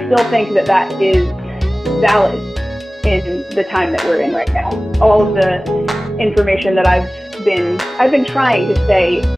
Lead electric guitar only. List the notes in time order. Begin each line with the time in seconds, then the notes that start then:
0.20 G#4
1.14 F#4
1.62 G#4
2.56 C#5
6.86 C#5
7.34 A4
7.82 G#4
8.45 B4